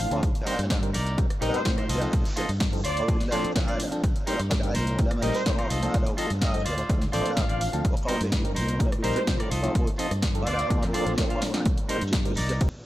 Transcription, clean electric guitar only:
0.10 muted clean electric guitar stroke
0.46 D#4 A#4 C5
0.70 muted clean electric guitar stroke
0.93 D#4 A#4 D5
1.41 D#4 A#4 D#5
1.77 D#4 A#4 C5
1.88 F4 A4 D#5
2.36 F4 A4 D#5
2.60 muted clean electric guitar stroke
2.84 F4 C5 D5
3.31 F4 C5 D5
3.67 F4 C5 D5
3.91 muted clean electric guitar stroke
4.27 D#4 A#4 C5
4.50 muted clean electric guitar stroke
4.74 D#4 A#4 C5
5.22 D#4 A#4 D#5
5.58 D#4 A#4 C5
5.69 F4 A4 D#5
6.17 F4 A4 D#5
6.41 muted clean electric guitar stroke
6.65 F4 C5 D5
7.12 F4 C5 D5
7.48 F4 C5 D5
7.72 muted clean electric guitar stroke
8.07 D#4 A#4 C5
8.31 muted clean electric guitar stroke
8.55 D#4 A#4 C5
9.03 D#4 A#4 C5
9.39 D#4 A#4 D5
9.50 F4 A4 D#5
9.98 F4 A4 D#5
10.22 muted clean electric guitar stroke
10.46 F4 C5 D5
10.93 F4 C5 D5
11.29 F4 C5 F5
11.53 muted clean electric guitar stroke
11.89 D#4 A#4 C5
12.36 D#4 A#4 D5

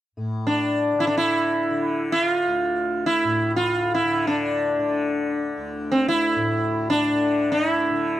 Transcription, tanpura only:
0.17 A2
0.94 D3
1.70 D3
2.47 D2
3.24 A2
4.03 D3
4.79 D3
5.58 D2
6.36 A2
7.12 D3
7.91 D3

